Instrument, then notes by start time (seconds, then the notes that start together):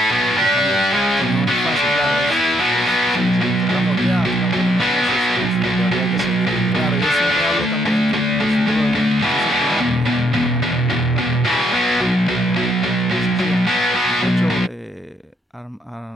distorted electric guitar
Already playing: A4
0.10 B2 F#3 B3
0.37 G3 D4 G4
0.93 C#3 G#3 C#4
1.20 B2 F#3
1.48 B2 F#3 B3
1.75 D3 A3 D4
2.30 E3 B3 E4
2.59 B2 F#3 B3
2.87 B2 F#3 B3
3.15 B2 F#3
3.42 B2 F#3
3.70 B2 F#3
3.97 B2 F#3
4.25 B2 F#3
4.52 B2 F#3
4.80 B2 F#3 B3
5.08 B2 F#3 B3
5.36 B2 F#3
5.64 B2 F#3
5.92 B2 F#3
6.19 B2 F#3
6.47 B2 F#3
6.75 B2 F#3
7.02 D3 A3 D4
7.30 D3 A3 D4
7.58 D3 A3
7.85 D3 A3
8.13 D3 A3
8.41 D3 A3
8.68 D3 A3
8.95 D3 A3
9.22 E2 B2 E3
9.50 E2 B2 E3
9.79 E2 B2
10.06 E2 B2
10.34 E2 B2
10.62 E2 B2
10.90 E2 B2
11.18 E2 B2
11.45 E2 B2 E3
11.72 B2 F#3 B3
12.00 B2 F#3
12.28 B2 F#3
12.56 B2 F#3
12.84 B2 F#3
13.12 B2 F#3
13.39 B2 F#3
13.67 B2 F#3 B3
13.94 B2 F#3 B3
14.22 B2 F#3
14.50 B2 F#3